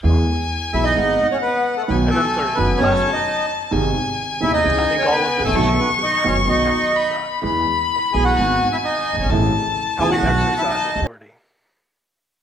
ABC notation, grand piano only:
X:1
M:4/4
L:1/16
Q:1/4=130
K:E
V:1 name="Grand piano" clef=bass
[E,,E,G,B,G]2 z4 [B,,,B,,E,G,B,G]2 [G,,,G,,D,G,B,G]2 z6 | [B,,,B,,D,F,B,F]2 z4 [F,,,F,,D,F,B,F]2 [F,,C,F,A,F]2 z6 | [G,,,G,,^B,,D,G,D]2 z4 [D,,,D,,B,,D,G,D]2 [C,,C,E,G,D]2 z4 z/2 G,,,/2 A,,,/2 ^A,,,/2 | [B,,,B,,D,F,B,F]2 z4 [F,,,F,,D,F,B,F]2 [B,,,B,,D,F,B,F]2 z6 |
[E,,E,G,B,G]2 z4 [B,,,B,,E,G,B,G]2 [G,,,G,,D,G,B,F]2 z4 z/2 F,,,/2 =G,,,/2 ^G,,,/2 | [A,,,A,,C,E,A,E]2 z4 [E,,,E,,C,E,A,E]2 [B,,,B,,D,F,B,F]2 z4 z/2 C,,/2 =D,,/2 z/2 |]